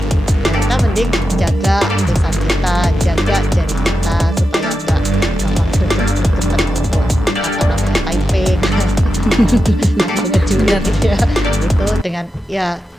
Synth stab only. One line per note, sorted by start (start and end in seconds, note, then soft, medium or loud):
0.53 0.64 A#3 medium
0.53 0.64 G4 medium
0.53 0.64 A4 medium
0.53 0.64 D5 medium
1.90 1.97 A#3 medium
1.90 1.97 G4 medium
1.90 1.97 A4 medium
1.90 1.97 D5 loud
3.26 3.37 A#3 medium
3.26 3.37 G4 medium
3.26 3.37 A4 medium
3.26 3.37 D5 medium
4.63 4.74 A#3 medium
4.63 4.74 G4 medium
4.63 4.74 A4 medium
4.63 4.74 D5 medium
5.99 6.10 A#3 medium
5.99 6.10 G4 medium
5.99 6.10 A4 medium
5.99 6.10 D5 medium
7.35 7.42 A#3 medium
7.35 7.42 G4 medium
7.35 7.42 A4 medium
7.35 7.42 D5 loud
7.44 8.70 A#3 medium
7.44 8.70 G4 medium
7.44 8.70 A4 medium
7.44 8.70 D5 medium
8.72 8.83 A#3 medium
8.72 8.83 G4 medium
8.72 8.83 A4 medium
8.72 8.83 D5 medium
10.08 10.19 A#3 medium
10.08 10.19 G4 medium
10.08 10.19 A4 medium
10.08 10.19 D5 medium
11.44 11.55 A#3 medium
11.44 11.55 G4 medium
11.44 11.55 A4 medium
11.44 11.55 D5 medium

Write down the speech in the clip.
Ya kita mending jaga lisan kita, jaga jari kita supaya nggak gampang greget-gregetan untuk apa namanya typing atau ngejulit Benar. gitu ya. Itu dengan ya